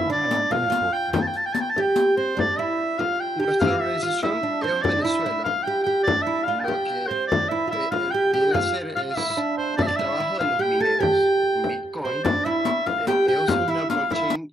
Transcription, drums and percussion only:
0.31 riq medium
0.52 frame drum medium
0.72 riq medium
1.13 riq medium
1.13 frame drum medium
1.34 riq soft
1.34 frame drum soft
1.55 riq medium
1.55 frame drum soft
1.76 frame drum medium
1.96 riq medium
2.18 frame drum soft
2.39 frame drum medium
3.00 frame drum medium
3.41 frame drum soft
3.61 frame drum medium
4.23 frame drum medium
4.65 frame drum soft
4.85 frame drum medium
5.46 frame drum medium
5.87 frame drum soft
6.08 frame drum medium
6.28 frame drum soft
6.69 frame drum medium
7.10 frame drum soft
7.32 frame drum medium
7.93 frame drum medium
8.35 frame drum soft
8.55 frame drum medium
9.17 frame drum medium
9.58 frame drum soft
9.79 frame drum medium
10.41 frame drum medium
10.82 frame drum soft
11.03 frame drum medium
11.23 frame drum soft
11.43 frame drum soft
11.64 frame drum medium
11.84 frame drum soft
12.25 riq medium
12.25 frame drum medium
12.45 riq soft
12.65 riq medium
12.86 riq soft
12.86 frame drum medium
13.07 riq medium
13.28 frame drum soft
13.48 riq medium
13.48 frame drum medium
13.69 riq soft
13.90 riq medium
14.10 riq soft
14.10 frame drum medium
14.30 riq medium

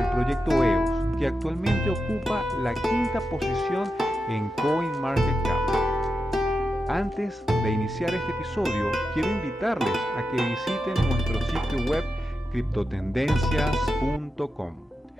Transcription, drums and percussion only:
0.21 darbuka ka soft
1.66 darbuka dum medium
2.83 darbuka ka soft
4.00 darbuka tek medium
4.59 darbuka tek medium
5.16 darbuka dum medium
5.74 darbuka tek medium
6.04 darbuka ka soft
7.49 darbuka dum medium
8.66 darbuka ka soft
9.81 darbuka tek medium
10.39 darbuka tek medium
10.98 darbuka dum medium
11.55 darbuka tek medium
11.85 darbuka ka soft
13.30 darbuka dum medium
13.59 darbuka ka soft
13.88 darbuka ka soft

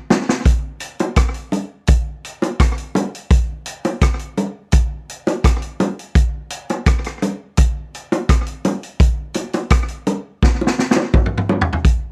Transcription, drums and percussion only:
0.10 snare medium
0.10 high bongo medium
0.10 low bongo medium
0.29 snare medium
0.45 kick loud
0.45 closed hi-hat medium
0.80 closed hi-hat medium
0.99 closed hi-hat soft
0.99 high bongo medium
1.16 kick loud
1.16 cross-stick loud
1.16 closed hi-hat medium
1.34 closed hi-hat medium
1.52 closed hi-hat medium
1.52 low bongo medium
1.87 kick loud
1.87 closed hi-hat medium
2.24 closed hi-hat medium
2.42 closed hi-hat medium
2.42 high bongo medium
2.60 kick loud
2.60 cross-stick loud
2.60 closed hi-hat medium
2.78 closed hi-hat soft
2.95 closed hi-hat medium
2.95 high bongo medium
2.95 low bongo medium
3.15 closed hi-hat medium
3.31 kick loud
3.31 closed hi-hat medium
3.66 closed hi-hat medium
3.85 closed hi-hat soft
3.85 high bongo medium
4.01 kick loud
4.01 cross-stick loud
4.01 closed hi-hat medium
4.19 closed hi-hat medium
4.38 closed hi-hat medium
4.38 low bongo medium
4.72 kick loud
4.72 closed hi-hat loud
5.09 closed hi-hat medium
5.27 closed hi-hat medium
5.27 high bongo medium
5.44 kick loud
5.44 cross-stick loud
5.44 closed hi-hat medium
5.62 closed hi-hat soft
5.80 closed hi-hat medium
5.80 high bongo medium
5.80 low bongo medium
5.99 closed hi-hat soft
6.15 kick loud
6.15 closed hi-hat medium
6.50 closed hi-hat medium
6.69 closed hi-hat medium
6.69 high bongo medium
6.86 kick loud
6.86 cross-stick loud
6.86 closed hi-hat medium
7.04 cross-stick medium
7.04 closed hi-hat medium
7.22 closed hi-hat medium
7.22 low bongo medium
7.57 kick loud
7.57 closed hi-hat loud
7.94 closed hi-hat medium
8.12 closed hi-hat medium
8.12 high bongo medium
8.29 kick loud
8.29 cross-stick loud
8.29 closed hi-hat medium
8.46 closed hi-hat soft
8.64 closed hi-hat medium
8.64 high bongo medium
8.64 low bongo medium
8.83 closed hi-hat soft
9.00 kick loud
9.00 closed hi-hat medium
9.34 closed hi-hat medium
9.34 high bongo medium
9.53 closed hi-hat medium
9.53 high bongo medium
9.70 kick loud
9.70 cross-stick loud
9.70 closed hi-hat medium
9.88 closed hi-hat medium
10.07 closed hi-hat medium
10.07 low bongo medium
10.43 kick loud
10.43 snare medium
10.61 high bongo medium
10.67 snare medium
10.79 snare medium
10.91 snare medium
10.96 high bongo medium
11.14 kick loud
11.14 mid tom medium
11.14 high bongo medium
11.26 mid tom medium
11.38 mid tom medium
11.49 high bongo medium
11.49 low bongo medium
11.61 floor tom loud
11.73 floor tom medium
11.85 kick loud
11.85 closed hi-hat medium

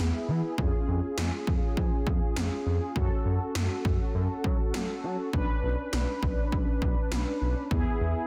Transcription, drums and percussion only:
0.58 kick loud
1.18 snare loud
1.47 kick loud
1.77 kick medium
2.07 kick medium
2.36 snare loud
2.96 kick loud
3.55 snare loud
3.85 kick loud
4.44 kick medium
4.74 snare loud
5.33 kick loud
5.93 snare loud
6.23 kick loud
6.52 kick medium
6.82 kick medium
7.12 snare loud
7.71 kick loud

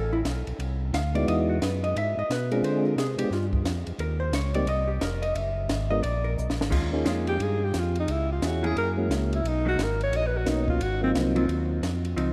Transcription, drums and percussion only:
0.25 snare medium
0.25 hi-hat pedal medium
0.25 ride medium
0.47 ride soft
0.60 ride medium
0.94 snare medium
0.94 hi-hat pedal medium
0.94 ride medium
1.15 ride soft
1.28 ride medium
1.62 snare medium
1.62 hi-hat pedal medium
1.62 ride medium
1.84 ride soft
1.96 ride medium
2.31 snare medium
2.31 hi-hat pedal soft
2.31 ride medium
2.51 ride medium
2.64 ride medium
2.98 snare medium
2.98 hi-hat pedal medium
2.98 ride medium
3.19 ride medium
3.32 snare soft
3.53 kick medium
3.65 snare medium
3.65 hi-hat pedal medium
3.65 ride medium
3.87 ride soft
3.99 ride medium
4.33 snare medium
4.33 hi-hat pedal medium
4.33 ride medium
4.54 ride medium
4.67 ride medium
5.01 snare medium
5.01 hi-hat pedal medium
5.01 ride medium
5.23 ride medium
5.35 ride medium
5.69 snare medium
5.69 hi-hat pedal medium
5.69 ride medium
6.03 ride medium
6.38 hi-hat pedal medium
6.50 snare medium
6.61 snare medium
6.72 kick medium
6.72 crash medium
7.06 snare medium
7.06 hi-hat pedal medium
7.06 ride medium
7.27 ride soft
7.40 ride medium
7.74 snare medium
7.74 hi-hat pedal medium
7.74 ride medium
7.95 ride soft
8.08 ride medium
8.42 snare medium
8.42 hi-hat pedal medium
8.42 ride medium
8.64 ride soft
8.77 ride medium
9.11 snare medium
9.11 hi-hat pedal medium
9.11 ride medium
9.33 ride soft
9.45 ride medium
9.79 snare medium
9.79 hi-hat pedal medium
9.79 ride medium
10.01 ride soft
10.13 ride medium
10.46 snare medium
10.46 hi-hat pedal medium
10.46 ride medium
10.68 kick medium
10.81 ride medium
11.15 snare medium
11.15 hi-hat pedal medium
11.15 ride medium
11.36 ride soft
11.49 ride medium
11.83 snare medium
11.83 hi-hat pedal medium
11.83 ride medium
12.05 ride medium
12.18 ride medium

